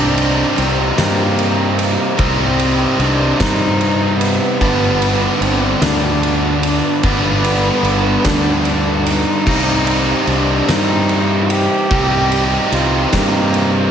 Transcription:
Already playing: fingered electric bass C2, distorted electric guitar C3 G3 C4 D#4, cello D4
0.18 ride
0.58 fingered electric bass C2, cello C4, ride
0.97 fingered electric bass G2, cello A#3, snare, ride
1.39 ride
1.79 cello A#3, ride
2.17 fingered electric bass C2, distorted electric guitar C3 G3 C4 D#4, cello C4, kick, ride
2.59 ride
2.99 fingered electric bass C2, cello D4, ride
3.40 fingered electric bass G2, cello D#4, kick, snare, ride
3.81 ride
4.18 cello B3, ride
4.61 fingered electric bass G1, distorted electric guitar G2 D3 G3 B3 D4, kick, ride
5.02 ride
5.40 fingered electric bass G1, cello C4, ride
5.81 fingered electric bass D2, cello D4, snare, ride
6.23 ride
6.62 cello D4, ride
7.03 fingered electric bass G1, distorted electric guitar G2 D3 G3 B3 D4, cello B3, kick, ride
7.44 ride
7.82 fingered electric bass G1, ride
8.25 fingered electric bass D2, cello D4, kick, snare, ride
8.65 cello D4, ride
9.05 cello D#4, ride
9.46 fingered electric bass C2, distorted electric guitar C3 G3 C4 D#4, kick, crash
9.87 ride
10.27 fingered electric bass C2, cello D4, ride
10.68 fingered electric bass G2, cello D#4, snare, ride
11.09 ride
11.50 cello G4, ride
11.91 fingered electric bass C2, distorted electric guitar C3 G3 C4 D#4, kick, ride
12.32 ride
12.72 fingered electric bass C2, cello F4, ride
13.13 fingered electric bass G2, cello A#3, kick, snare, ride
13.54 ride

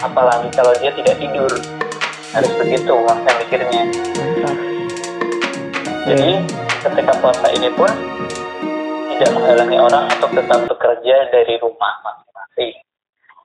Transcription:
Already playing: string section D#3 D#4 A#4 F#5
0.00 808-style bass F#3, closed hi-hat
0.11 808-style bass D#2
0.21 808-style bass D#2
0.32 closed hi-hat
0.43 808-style bass D#2
0.53 closed hi-hat
0.64 808-style bass F#2, closed hi-hat
0.75 closed hi-hat
1.07 808-style bass D#2, closed hi-hat
1.28 808-style bass C#2
1.39 808-style bass D#2
1.49 closed hi-hat
1.56 closed hi-hat, reverse cymbal
1.63 closed hi-hat
1.81 cross-stick
1.92 cross-stick, closed hi-hat
2.02 clap
2.13 closed hi-hat
2.23 open hi-hat
2.45 808-style bass A#1, string section F4 A#4 C#5 A#5, nylon-string guitar A#4, violin section F5, closed hi-hat
2.66 nylon-string guitar F4
2.77 closed hi-hat
2.87 violin section C#5
3.08 808-style bass A#1, violin section D#5, closed hi-hat
3.30 808-style bass G#1, violin section F5, clap, closed hi-hat
3.41 808-style bass A#1, closed hi-hat
3.51 808-style bass A#1, nylon-string guitar F#4
3.62 808-style bass A#1
3.72 nylon-string guitar F4, closed hi-hat
3.83 808-style bass F2
3.93 violin section F#5, closed hi-hat
4.05 closed hi-hat
4.15 nylon-string guitar A#4, closed hi-hat
4.36 nylon-string guitar F4
4.47 808-style bass G#1, closed hi-hat
4.79 808-style bass A#1
4.90 closed hi-hat
4.97 closed hi-hat
5.04 closed hi-hat
5.21 nylon-string guitar F4, cross-stick
5.32 cross-stick, closed hi-hat
5.43 nylon-string guitar C#4, clap
5.53 808-style bass A#2, closed hi-hat
5.64 808-style bass A#1
5.75 clap
5.85 808-style bass D#2, nylon-string guitar D#4, string section F#4 A#4 D#5 A#5, violin section F#5, closed hi-hat
6.06 nylon-string guitar C#4
6.17 closed hi-hat
6.28 violin section D#5
6.49 808-style bass A#2, violin section F5, closed hi-hat
6.70 violin section F#5, clap, closed hi-hat
6.81 808-style bass F#3, closed hi-hat
6.92 808-style bass D#2, nylon-string guitar D#4
7.02 808-style bass D#2
7.13 nylon-string guitar C#4, closed hi-hat
7.24 808-style bass D#2
7.34 violin section G#5, closed hi-hat
7.45 808-style bass F#2, closed hi-hat
7.55 nylon-string guitar D#4, closed hi-hat
7.77 nylon-string guitar C#4
7.88 808-style bass D#2, closed hi-hat
8.09 808-style bass C#2
8.19 808-style bass D#2
8.30 closed hi-hat
8.35 closed hi-hat
8.62 nylon-string guitar D#4
9.05 violin section F#5
9.20 synth keys C#3 F3
9.26 808-style bass A#1, synth keys A#3, string section F4 A#4 C#5, nylon-string guitar A#4, violin section F5, closed hi-hat
9.32 synth keys F4
9.47 nylon-string guitar F4
9.58 closed hi-hat
9.68 violin section C#5
9.89 808-style bass A#1, violin section D#5, closed hi-hat
10.11 808-style bass G#1, violin section F5, clap, closed hi-hat
10.21 808-style bass A#1, closed hi-hat
10.32 808-style bass A#1, nylon-string guitar F#4
10.43 808-style bass A#1
10.53 nylon-string guitar F4, closed hi-hat
10.64 808-style bass F2

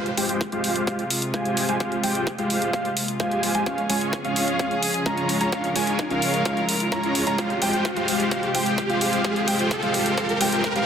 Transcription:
Already playing: sub bass F2, string section C3 G#3 F4, riser
0.06 closed hi-hat
0.17 sub bass F2, supersaw synth G#3 F4 G4 C5 G5, grand piano G5, open hi-hat
0.29 closed hi-hat
0.41 kick, closed hi-hat
0.52 sub bass F2, supersaw synth G#3 F4 G4 C5 F5, grand piano F5, closed hi-hat
0.64 open hi-hat
0.76 closed hi-hat
0.87 sub bass F2, supersaw synth G#3 F4 G4 C5 F5, grand piano F5, kick, closed hi-hat
0.99 closed hi-hat
1.10 open hi-hat
1.22 closed hi-hat
1.34 sub bass F2, supersaw synth G#3 F4 G4 C5 G#5, grand piano F5, kick, closed hi-hat
1.45 closed hi-hat
1.57 open hi-hat
1.69 sub bass F2, supersaw synth G#3 F4 G4 C5 G#5, grand piano G#5, closed hi-hat
1.80 sub bass F2, supersaw synth G#3 F4 G4 C5 F5, grand piano F5, kick, closed hi-hat
1.92 closed hi-hat
2.03 sub bass F2, supersaw synth G#3 F4 G4 C5 G5, grand piano G5, open hi-hat
2.15 closed hi-hat
2.27 kick, closed hi-hat
2.38 sub bass F2, supersaw synth G#3 F4 G4 C5 F5, grand piano F5, closed hi-hat
2.50 open hi-hat
2.62 closed hi-hat
2.73 sub bass F2, supersaw synth G#3 G4, grand piano F5, kick, closed hi-hat
2.85 closed hi-hat
2.97 open hi-hat
3.08 closed hi-hat
3.20 sub bass F2, supersaw synth G#3 F4 G4 C5 G#5, grand piano F5, kick, closed hi-hat
3.31 closed hi-hat
3.43 open hi-hat
3.55 sub bass F2, supersaw synth G#3 F4 G4 C5 G#5, grand piano G#5, closed hi-hat
3.66 sub bass C#2, string section C#3 F3 G#3 F4 G#4, supersaw synth G#3 C#4 F4 C#5 F5, grand piano F5, kick, closed hi-hat
3.78 closed hi-hat
3.89 sub bass C#2, supersaw synth G#3 C#4 F4 C#5 G#5, grand piano G#5, open hi-hat
4.01 closed hi-hat
4.13 kick, closed hi-hat
4.24 sub bass C#2, supersaw synth G#3 C#4 F4 C#5 F5, grand piano F5, closed hi-hat
4.36 open hi-hat
4.48 closed hi-hat
4.59 sub bass C#2, supersaw synth G#3 C#4 F4 F5, grand piano F5, kick, closed hi-hat
4.71 closed hi-hat
4.83 open hi-hat
4.94 closed hi-hat
5.06 sub bass C#2, supersaw synth G#3 C#4 F4 C#5 A#5, grand piano A#5, kick, closed hi-hat
5.17 closed hi-hat
5.29 open hi-hat
5.41 sub bass C#2, supersaw synth G#3 C#4 F4 C#5 A#5, grand piano A#5, closed hi-hat
5.52 sub bass C#2, string section A#4, grand piano F5, kick, closed hi-hat
5.64 closed hi-hat
5.76 sub bass C#2, supersaw synth G#3 C#4 F4 C#5 G#5, grand piano G#5, open hi-hat
5.87 closed hi-hat
5.99 kick, closed hi-hat
6.11 sub bass C#2, supersaw synth G#3 C#4 F4 C#5 F5, grand piano F5, closed hi-hat
6.22 open hi-hat
6.34 closed hi-hat
6.45 sub bass C#2, supersaw synth C#4 F4 C#5 F5, grand piano F5, kick, closed hi-hat
6.57 closed hi-hat
6.69 open hi-hat
6.80 closed hi-hat
6.92 supersaw synth G#3 C#4 F4 C#5 A#5, grand piano A#5, kick, closed hi-hat
7.03 closed hi-hat
7.15 open hi-hat
7.27 sub bass C#2, supersaw synth G#3 C#4 F4 C#5 A#5, grand piano A#5, closed hi-hat
7.38 sub bass F2, string section C3 G4, supersaw synth F4 G4 C5 F5, grand piano F5, kick, closed hi-hat
7.50 closed hi-hat
7.62 sub bass F2, supersaw synth G#3 F4 G4 C5 G5, grand piano G5, open hi-hat
7.73 closed hi-hat
7.85 kick, closed hi-hat
7.97 sub bass F2, supersaw synth G#3 F4 G4 C5 F5, grand piano F5, closed hi-hat
8.08 open hi-hat
8.20 closed hi-hat
8.31 sub bass F2, supersaw synth G#3 F4 G4 F5, grand piano F5, kick, closed hi-hat
8.43 closed hi-hat
8.55 sub bass F2, supersaw synth G#3 F4 G4 C5 G5, grand piano G5, open hi-hat
8.66 closed hi-hat
8.78 kick, closed hi-hat
8.90 sub bass F2, supersaw synth G#3 F4 G4 C5 F5, grand piano F5, closed hi-hat
9.01 open hi-hat
9.13 closed hi-hat
9.24 supersaw synth G#3 F4 G4 C5 F5, grand piano F5, kick, closed hi-hat
9.36 closed hi-hat
9.48 sub bass F2, supersaw synth G#3 F4 G4 C5 G5, grand piano G5, open hi-hat
9.59 closed hi-hat
9.71 kick, closed hi-hat
9.83 supersaw synth G#3 F4 G4 C5 F5, grand piano F5, closed hi-hat
9.94 open hi-hat
10.06 closed hi-hat
10.17 supersaw synth G#3 F4 G4 C5 F5, grand piano F5, kick, closed hi-hat
10.29 closed hi-hat
10.41 sub bass F2, supersaw synth G#3 F4 G4 C5 G5, grand piano G5, open hi-hat
10.52 closed hi-hat
10.64 kick, closed hi-hat
10.76 sub bass F2, supersaw synth G#3 F4 G4 C5 F5, grand piano F5, closed hi-hat

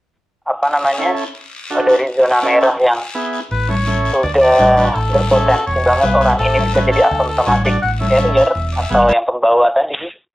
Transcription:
0.63 long guiro
0.98 transistor combo organ C#4 E4 A4, short guiro
1.17 short guiro
1.35 long guiro
1.70 transistor combo organ D4 F#4 A4, short guiro
1.89 short guiro
2.07 long guiro
2.43 transistor combo organ C#4 E4 A4, short guiro
2.61 short guiro
2.80 long guiro
3.15 transistor combo organ B3 E4 G#4, short guiro
3.33 short guiro
3.51 fingered electric bass A1, oboe B4, high conga, long guiro
3.68 transistor combo organ C#4 E4 A4, oboe C#5, high conga
3.87 transistor combo organ C#4 E4 A4, high conga, short guiro
4.05 short guiro
4.23 fingered electric bass D2, oboe D5, high conga, long guiro
4.41 oboe D5
4.58 fingered electric bass A1, transistor combo organ D4 F#4 A4, high conga, short guiro
4.77 transistor combo organ D4 F#4 B4, high conga, short guiro
4.94 fingered electric bass A1, oboe A4, high conga, long guiro
5.13 transistor combo organ C#4 E4 A4, high conga
5.30 transistor combo organ C#4 E4 G#4, oboe A4, high conga, short guiro
5.49 short guiro
5.66 fingered electric bass E1, oboe C#5, high conga, long guiro
6.02 fingered electric bass B1, transistor combo organ B3 E4 G#4, oboe B4, high conga, short guiro
6.20 transistor combo organ B3 E4 G#4, high conga, short guiro
6.38 fingered electric bass A1, oboe A4, long guiro
6.57 transistor combo organ C#4 E4 A4, high conga
6.74 transistor combo organ C#4 E4 A4, oboe B4, high conga, short guiro
6.92 oboe A4, short guiro
7.11 fingered electric bass D2, high conga, long guiro
7.28 oboe A4
7.47 fingered electric bass A1, transistor combo organ D4 F#4 A4, oboe C#5, high conga, short guiro
7.64 transistor combo organ D4 F#4 A4, oboe D5, high conga, short guiro
7.82 fingered electric bass A1, oboe F#5, long guiro
8.00 transistor combo organ C#4 E4 A4, oboe E5, high conga
8.18 transistor combo organ C#4 E4 A4, high conga, short guiro
8.37 short guiro
8.54 fingered electric bass E1, high conga, long guiro
8.73 transistor combo organ D5
8.81 transistor combo organ E5
8.90 fingered electric bass G#1, transistor combo organ B3 E4 G#4 F#5, high conga, short guiro
9.08 transistor combo organ B3 E4 B4 G#5, high conga, short guiro

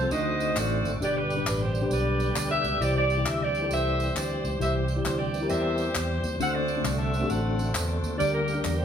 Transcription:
Already playing: tonewheel organ A3 C4 A4, saxophone section F4 A4 C5
0.02 tine electric piano C4 F4 A4
0.11 fingered electric bass D2, tine electric piano D3 A3 D4 D#4 F#4 C5, tonewheel organ D3 A3 F#4, saxophone section F#4 C5 D#5, tambourine
0.40 tambourine
0.56 fingered electric bass A1, saxophone section F#4 A4 D5, clap, tambourine
0.84 fingered electric bass G#1, tambourine
1.00 fingered electric bass G1, tine electric piano G2 D4 G4 B4, tonewheel organ B2 D3 G3 G4, saxophone section G4 B4 D5, tambourine
1.17 saxophone section D4 G4 B4
1.30 tambourine
1.37 tine electric piano D4 G4 B4
1.46 fingered electric bass A1, saxophone section B4, clap, tambourine
1.63 saxophone section G4 C5
1.75 tambourine
1.82 tine electric piano D4 G4 B4
1.91 fingered electric bass B1, saxophone section G4 B4 D5, tambourine
2.20 tambourine
2.36 fingered electric bass D2, saxophone section D5, clap, tambourine
2.50 saxophone section G4 B4 E5
2.64 fingered electric bass C#2, tambourine
2.80 fingered electric bass C2, tine electric piano C3 E4 G4 C5, tonewheel organ E3 C4, saxophone section G4 D5, tambourine
2.96 saxophone section G4 D5
3.10 tambourine
3.18 tine electric piano E4 G4 D5
3.26 fingered electric bass D2, saxophone section E5, clap, tambourine
3.42 saxophone section G4 D5
3.55 tambourine
3.62 tine electric piano E4 G4 A4
3.71 fingered electric bass C2, saxophone section G4 C5 E5, tambourine
4.00 tambourine
4.15 fingered electric bass D2, saxophone section G4 D5, clap, tambourine
4.44 fingered electric bass C#2, tambourine
4.59 fingered electric bass C2, tine electric piano C3 E4 G4 C5, saxophone section G4 C5 E5, tambourine
4.88 tambourine
4.96 tine electric piano E4 G4 D5
5.05 fingered electric bass D2, saxophone section C5, clap, tambourine
5.19 saxophone section G4 D5
5.34 tambourine
5.41 tine electric piano E4 G4 A#4
5.49 fingered electric bass E2, saxophone section G4 C5 E5, tambourine
5.78 tambourine
5.95 fingered electric bass E2, clap, tambourine
6.23 fingered electric bass D#2, tambourine
6.39 fingered electric bass D2, tonewheel organ D3 A3 C4 F#4, tine electric piano D3 A3 C4 D4 F#4 C5, saxophone section A4 C5 F#5, tambourine
6.54 saxophone section F#4 A4 D5
6.68 tambourine
6.76 tine electric piano A3 C4 D4 F#4 D5
6.84 fingered electric bass C2, saxophone section D5, clap, tambourine
6.98 saxophone section A4 C5 E5
7.14 tambourine
7.20 tine electric piano A3 C4 D4 F#4 G4
7.27 fingered electric bass A1, tine electric piano A4, saxophone section A4 C5 F#5, tambourine
7.59 tambourine
7.74 fingered electric bass E2, clap, tambourine
8.03 fingered electric bass D#2, tambourine
8.18 fingered electric bass D2, tine electric piano D3 D4 G4 A#4, tonewheel organ G3 A#3 G4, saxophone section G4 A#4 D5, tambourine
8.33 saxophone section D4 G4 A#4
8.48 tambourine
8.54 tine electric piano D4 G4 A#4
8.63 fingered electric bass E2, saxophone section A#4, clap, tambourine
8.77 saxophone section G4 C5

